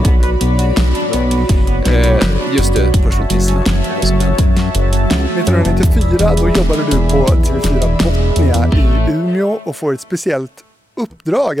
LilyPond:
<<
  \new Staff \with { instrumentName = "Analog synth pad" } { \time 4/4 \key a \major \tempo 4 = 83 << { <cis'' d'' b''>1 | <cis'' e'' a''>1 | <d'' e'' b''>1 | <a' cis'' e''>8 r2. r8 | } \\ { fis'1~ | fis'1 | gis'1 | r1 | } >> }
  \new Staff \with { instrumentName = "Overdriven electric guitar" } { \time 4/4 \key a \major b16 b'16 b16 fis'16 b16 d'16 b16 b16 b16 b16 b16 b16 b'16 d'16 b16 b16 | fis16 fis'16 fis16 cis'16 fis16 a16 fis16 fis16 fis16 fis16 fis16 fis16 fis'16 a16 fis16 fis16 | e16 e'16 e16 b16 e16 gis16 e16 e16 e16 e16 e16 e16 e'16 gis16 e16 e16 | a8 r2. r8 | }
  \new Staff \with { instrumentName = "Analog synth bass" } { \clef bass \time 4/4 \key a \major b,,8 b,,8 b,,16 r16 b,,8 fis,,8 b,,8 fis,,16 r16 fis,,16 b,,16 | fis,,8 fis,,8 fis,,16 r16 fis,,8 fis,8 fis,,8 cis,16 r16 fis,16 fis,,16 | e,,8 e,,8 e,,16 r16 e,,8 e,8 e,,8 e,,8 e,16 e,16 | a,,8 r2. r8 | }
  \new DrumStaff \with { instrumentName = "Drums" } \drummode { \time 4/4 <hh bd>16 hh16 hh16 hh16 <hh sn>16 hh16 hh16 hh16 <hh bd>16 hh16 <hh sn>16 hh16 <hh sn>8 hh16 hh16 | <hh bd>16 hh16 hh16 hh16 <hh sn>16 hh16 hh16 hh16 <hh bd>16 <hh sn>16 hh16 hh16 <hh sn>8 hh16 hh16 | <hh bd>16 hh16 hh16 hh16 <hh sn>16 hh16 hh16 hh16 <hh bd>16 hh16 <hh sn>16 hh16 <hh sn>8 hh16 hh16 | bd4 r4 r4 r4 | }
>>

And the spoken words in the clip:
Hård nu. Det är inte bra. Eh, just det, pushnotiserna om vad som händer. 1994 då jobbade du på TV4 Botnia i Umeå och får ett speciellt uppdrag